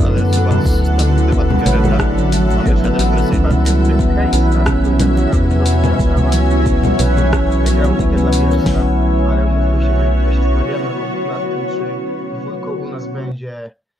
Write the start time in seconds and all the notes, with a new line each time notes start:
Already playing: D3 F#3 A3 C#4 E4 A4 C#5 E5 F#5
0.00 F#2 B3, shaker
0.17 B3, high conga, shaker
0.33 open hi-hat, muted conga, shaker
0.51 low conga, shaker
0.65 D2 D3 F#3 A3 B3 C#4 E4, kick, shaker
0.84 shaker
0.99 F#3, open hi-hat, muted conga, shaker
1.17 D3 F#3 A3 C#4 E4, shaker
1.32 B3, kick, shaker
1.50 low conga
1.65 A1 D3 F#3 A3 E4 B4 C#5, open hi-hat, low conga, shaker
1.84 high conga, low conga, shaker
1.99 D4, kick, cross-stick, shaker
2.18 F#3, shaker
2.32 F#3, open hi-hat, high conga, shaker
2.51 muted conga, high conga, shaker
2.66 A1 B3, kick, shaker
2.84 B3, muted conga, high conga, shaker
2.98 A1, open hi-hat, muted conga, shaker
3.18 shaker
3.31 C#2 E3 G3 B3 C#4 E4, kick, shaker
3.51 low conga, shaker
3.65 F#3, open hi-hat, muted conga, shaker
3.83 E3 B3 C#4 E4, shaker
3.99 B3, kick, shaker
4.20 G#5
4.31 B1 E3 B3 C#4 E4 B4, open hi-hat, shaker
4.50 high conga, shaker
4.65 C#4 C#5, kick, cross-stick, low conga, shaker
4.84 F#3, shaker
4.99 F#3, open hi-hat, low conga, shaker
5.17 muted conga, shaker
5.33 E2 B3, kick, shaker
5.51 B3, high conga, shaker
5.66 open hi-hat, muted conga, shaker
5.84 low conga, shaker
5.99 C#2 E3 B3 C#4 E4, kick, shaker
6.17 low conga, shaker
6.32 F#3, open hi-hat, muted conga, shaker
6.50 E3 B3 C#4 E4, shaker
6.66 B3, kick, shaker
6.83 low conga, shaker
6.97 B1 E3 B3 C#4 B4, open hi-hat, low conga, shaker
7.02 E4
7.17 high conga, low conga, shaker
7.33 C#4, kick, cross-stick, shaker
7.50 F#3, shaker
7.66 F#3, open hi-hat, high conga, shaker
7.83 E3 G3 B3 C#4 E4, muted conga, high conga, shaker
7.99 C#2 E3 B3 C#4 E4, kick, shaker
8.17 B3, muted conga, high conga, shaker
8.33 open hi-hat, muted conga, shaker
8.51 shaker
8.63 B1 D3 F#3 A3 B3, kick, snare, open hi-hat
8.68 C#4 E4
8.77 F#4
8.87 C#5